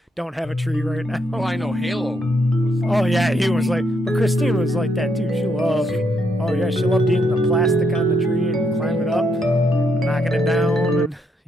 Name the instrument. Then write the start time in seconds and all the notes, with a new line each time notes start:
marimba
0.44 B2
0.74 D4
1.05 A3
1.34 B3
1.63 A3
1.93 D4
2.22 B2
2.52 E4
2.83 A3
3.14 B3
3.45 A3
3.76 E4
4.07 B2 G#4
4.38 D4 F#4
4.69 F#3
4.99 G#3 C#5
5.29 F#3 B4
5.59 D4 D5
5.89 A2 B4
6.18 F#3
6.48 F#3 C#4 A4
6.76 B2 F#4
6.84 F#4
6.92 F#4
7.00 F#4
7.07 G#3 F#4
7.15 F#4
7.23 F#4
7.30 F#4
7.36 G#3 D4 F#4
7.45 F#4
7.53 F#4
7.65 E3 G#4
7.95 E4 F#4
8.25 G#3
8.54 A3 C#5
8.83 G#3 B4
9.12 E4 E5
9.42 B2 D5
9.72 D4
10.02 E3 C#5
10.31 F#3 A4
10.39 A4
10.47 A4
10.55 A4
10.59 E3 A4
10.69 A4
10.76 A4
10.85 D4 A4
10.92 A4
10.99 A4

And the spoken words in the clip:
don't have a tree right now. well, I know Halo was. Oh yeah, he was like, but Christine was like that too. She loved. she? Oh yeah, she loved eating the plastic on the tree and climbing Mm-hmm. up, knocking it down, and